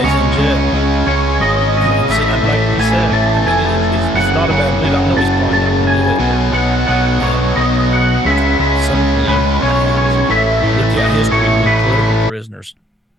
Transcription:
<<
  \new Staff \with { instrumentName = "Clean electric guitar" } { \time 6/8 \key a \lydian \tempo 4. = 58 cis''4. cis''8 dis''8 dis''8 | e''8 e''8 gis''8 a''8 gis''4 | fis''4. a''8 a''8 gis''8~ | gis''8 fis''8 fis''8 cis''8 dis''8 fis''8 |
e''4. b'8 cis''8 cis''8 | e''4 dis''8 cis''8 b'4 | }
  \new Staff \with { instrumentName = "Overdriven electric guitar" } { \clef bass \time 6/8 \key a \lydian <cis gis cis'>8 <cis gis cis'>8 <cis gis cis'>8 <cis gis cis'>8 <cis gis cis'>4 | <a, e a>8 <a, e a>8 <a, e a>8 <a, e a>8 <a, e a>4 | <fis, cis fis>8 <fis, cis fis>8 <fis, cis fis>8 <fis, cis fis>8 <fis, cis fis>4 | <b, fis b>8 <b, fis b>8 <b, fis b>8 <b, fis b>8 <b, fis b>4 |
<cis gis cis'>8 <cis gis cis'>8 <cis gis cis'>8 <cis gis cis'>8 <cis gis cis'>4 | <a, e a>8 <a, e a>8 <a, e a>8 <a, e a>8 <a, e a>4 | }
  \new Staff \with { instrumentName = "Fingered electric bass" } { \clef bass \time 6/8 \key a \lydian cis,8 cis,8 cis,8 cis,8 gis,,4 | a,,8 a,,8 a,,8 a,,8 f,,4 | fis,,8 fis,,8 fis,,8 fis,,8 fis,,4 | b,,8 b,,8 b,,8 b,,8 b,,4 |
cis,8 cis,8 cis,8 cis,8 b,,4 | a,,8 a,,8 a,,8 a,,8 a,,4 | }
>>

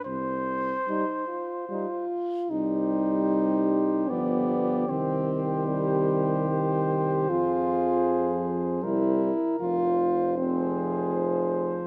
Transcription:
<<
  \new Staff \with { instrumentName = "Trumpet" } { \time 3/4 \key c \minor \tempo 4 = 76 c''2~ c''8 r8 | c''2 d''4 | c''2.~ | c''2~ c''8 r8 |
c''2. | }
  \new Staff \with { instrumentName = "Flugelhorn" } { \time 3/4 \key c \minor r4 ees'4 ees'4 | g'2.~ | g'2. | aes'2 bes'4~ |
bes'8 r8 aes'2 | }
  \new Staff \with { instrumentName = "French horn" } { \time 3/4 \key c \minor r4 ees'8 f'8 f'4 | ees'2 b4 | c'4 g4 g'4 | f'4. r8 e'4 |
f'4 c'4 r4 | }
  \new Staff \with { instrumentName = "Trombone" } { \clef bass \time 3/4 \key c \minor r4 g4 g4 | g2 f4 | ees2. | f2 g8 r8 |
f2. | }
  \new Staff \with { instrumentName = "Tuba" } { \clef bass \time 3/4 \key c \minor c,4 r2 | c,2 g,,4 | c,2. | f,2 c,8 r8 |
f,,2. | }
>>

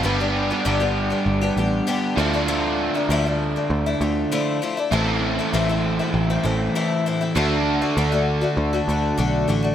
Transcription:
<<
  \new Staff \with { instrumentName = "Overdriven electric guitar" } { \time 4/4 \key d \dorian \tempo 4 = 98 <g b d' b'>2.~ <g b d' b'>8 <d d' f' a'>8~ | <d d' f' a'>2.~ <d d' f' a'>8 r8 | <a, e a c' e' a'>1 | <d d' fis' a'>1 | }
  \new Staff \with { instrumentName = "Twelve-string acoustic guitar" } { \time 4/4 \key d \dorian <g, d g b d' g'>16 <g b d' g'>8 <g b d' g'>16 <g, d g b d' g'>16 <g b d' g'>8 <g b d' g'>8 <g b d' g'>16 <g b d' g'>8 <g, d g b d' g'>8 <f a d' e'>16 <a d' e'>16 | <d f a d'>8. <a d' e'>16 <d f a d' e'>16 <a d'>8 <a d'>8 <a d' e'>16 <f a d'>8 <d f a d' e'>8 <f a d' e'>16 <a d' e'>16 | <a, e a c' e'>8. <a c' e'>16 <a, e a c' e'>16 <a c' e'>8 <a c' e'>8 <a c' e'>16 <e a c' e'>8 <a, e a c' e'>8 <e a c' e'>16 <a c' e'>16 | <d a d' fis'>8. <a d' fis'>16 <d a d' fis'>16 <a d' fis'>8 <a d' fis'>8 <a d' fis'>16 <d a d' fis'>8 <d a d' fis'>8 <d a d' fis'>16 <a d' fis'>16 | }
  \new Staff \with { instrumentName = "Picked electric bass" } { \clef bass \time 4/4 \key d \dorian g,,4 g,,4 g,,8 a,,8 r8 d,8~ | d,4 d,4 d,8 d,8 r4 | a,,4 a,,4 a,,8 a,,8 r4 | d,4 d,4 d,8 d,8 b,,8 a,,8 | }
>>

